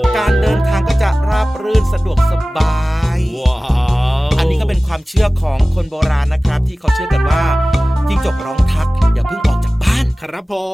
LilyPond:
<<
  \new Staff \with { instrumentName = "Clean electric guitar" } { \time 4/4 \key a \minor \tempo 4 = 70 a'16 g'16 e'8. d'16 c'4 e'16 f'8 r8. | r1 | a'16 g'16 e'8. d'16 c'4 e'16 f'8 r8. | }
  \new Staff \with { instrumentName = "Fingered electric bass" } { \clef bass \time 4/4 \key a \minor r16 c,16 b,,8 c,8. r16 f,,8 a,,16 r16 a,,8 b,,16 r16 | r16 c,16 b,,8 c,8. r16 f,,8 f,,16 r16 c,8 b,,16 r16 | r16 c,16 b,,8 c,8. r16 f,,8 a,,16 r16 a,,8 b,,16 r16 | }
  \new DrumStaff \with { instrumentName = "Drums" } \drummode { \time 4/4 <cymc bd>16 hh16 <hh bd>16 hh16 <hh bd ss>16 hh16 <hho bd>16 hh16 <hh bd>16 hh16 <hh bd>16 hh16 <hh bd ss>16 hh16 <hh bd>16 hh16 | <hh bd>16 hh16 <hh bd>8 <hh bd ss>16 hh16 <hho bd>16 hh16 <hh bd>16 hh16 <hho bd>8 <hh bd ss>16 hh16 <hh bd>16 hh16 | <hh bd>16 hh16 <hh bd>8 <hh bd ss>16 hh16 <hho bd>16 ss16 <hh bd>16 hh16 <hh bd>8 <hh bd ss>16 hh16 <hh bd>16 hh16 | }
>>